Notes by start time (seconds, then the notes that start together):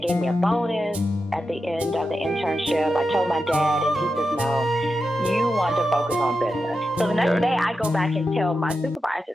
Already playing: A#2
0.08 F3 F5, shaker
0.51 D4 A#4
0.94 G2, shaker
1.38 A#3
1.80 G4, shaker
2.24 A#3 G4 G5
2.45 G4 G5
2.66 D4 A#4 A#5, shaker
3.11 A#3
3.46 A5 F6
3.52 D3 D5 D6, shaker
3.94 A#3 C5 C6
4.16 D5 D6
4.37 A#2 A#4 A#5, shaker
4.83 D4
5.01 C5 C6
5.25 A#4, shaker
5.66 D4 D5 D6
6.09 F4 F5 C6, shaker
6.48 A#4 D#5 C6
6.52 D4 A#5
6.74 C5 C6
6.96 F3 A#4 A#5, shaker
7.40 D4
7.83 D#3, shaker
8.27 G4
8.70 D#5, shaker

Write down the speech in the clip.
gave me a bonus at the end of the internship. I told my dad, and he says no you want to focus on business. So the next okay. day, I go back and tell my supervisor